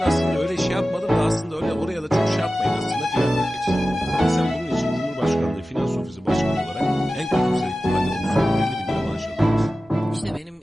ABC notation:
X:1
M:4/4
L:1/16
Q:1/4=116
K:A
V:1 name="Violin section"
e2 c8 z6 | e2 f4 g2 a2 g4 g2 | f2 e8 z6 | e2 f4 g2 f2 g2 a2 g2 |
=g4 e6 z6 |]
V:2 name="String section"
[CEG]2 z2 [CEG]2 z2 [CEA]2 z2 [CEA]2 z2 | [A,FG]2 z2 [A,FG]2 z2 [B,DA]2 z2 [B,DA]2 z2 | [B,EA]2 z2 [B,EA]2 z2 [B,EG]2 z2 [B,EG]2 z2 | [A,EF]2 z2 [A,EF]2 z2 [B,DF]2 z2 [B,DF]2 z2 |
[A,C=G]2 z2 [A,CG]2 z2 [=F,DE]2 z2 [F,DE]2 z2 |]
V:3 name="Grand piano" clef=bass
[E,,E,B,CG]2 z2 [B,,,B,,E,B,CG]2 z2 [A,,,A,,E,A,CA]2 z2 [E,,,E,,E,A,CA]2 z2 | [A,,,A,,F,A,CG]2 z2 [A,,,A,,F,A,CG]2 z2 [B,,,B,,F,B,DA]2 z2 [F,,,F,,F,B,DA]2 z/2 C,,/2 D,,/2 ^D,,/2 | [E,,E,A,B,A]2 z2 [B,,,B,,E,A,B,A]2 z2 [E,,E,G,B,G]2 z2 [B,,,B,,E,G,B,G]2 z2 | [F,,E,F,A,CF]2 z2 [C,,C,E,A,CF]2 z2 [B,,,B,,D,F,B,F]2 z2 [F,,,F,,D,F,B,F]2 z/2 F,,,/2 =G,,,/2 ^G,,,/2 |
[A,,,A,,C,=G,A,E]2 z2 [E,,,E,,C,G,A,E]2 z2 [A,,,A,,D,=F,A,E]2 z2 [A,,,A,,D,F,A,E]2 z/2 ^G,,,/2 A,,,/2 _B,,,/2 |]
V:4 name="Upright bass" clef=bass
E,,3/2 z2 z/2 B,,,3/2 z2 z/2 A,,,3/2 z2 z/2 E,,,3/2 z2 z/2 | A,,,3/2 z2 z/2 A,,,3/2 z2 z/2 B,,,3/2 z2 z/2 F,,,3/2 z C,,/2 D,,/2 ^D,,/2 | E,,3/2 z2 z/2 B,,,3/2 z2 z/2 E,,3/2 z2 z/2 B,,,3/2 z2 z/2 | F,,,3/2 z2 z/2 C,,3/2 z2 z/2 B,,,3/2 z2 z/2 F,,,3/2 z F,,,/2 =G,,,/2 ^G,,,/2 |
A,,,3/2 z2 z/2 E,,,3/2 z2 z/2 A,,,3/2 z2 z/2 A,,,3/2 z G,,,/2 A,,,/2 z/2 |]